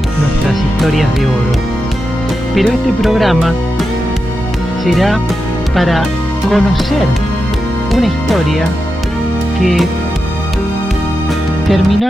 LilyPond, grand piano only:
<<
  \new Staff \with { instrumentName = "Grand piano" } { \time 4/4 \key aes \major \tempo 4 = 80 <bes c' ees' bes'>4 <bes c' ees' g''>4 <aes c' ees' f'>4 <aes c' ees' f'>4 | <fis b dis' b'>4 <fis ais dis' ais'>4 <fis b dis' ais'>4 <fis b dis' aes'>8 <bes c' ees' bes'>8~ | <bes c' ees' bes'>4 <bes c' ees' c''>4 <aes c' ees' f'>4 <aes c' ees' bes'>4 | <g bes ees' bes'>4 <g bes ees' f'>4 <g bes ees' bes'>4 <g bes ees' bes'>4 | }
  \new Staff \with { instrumentName = "Grand piano" } { \clef bass \time 4/4 \key aes \major <aes, ees>4. r2 r8 | b,4. r2 c8~ | c4 r2. | bes,4. r2 r8 | }
>>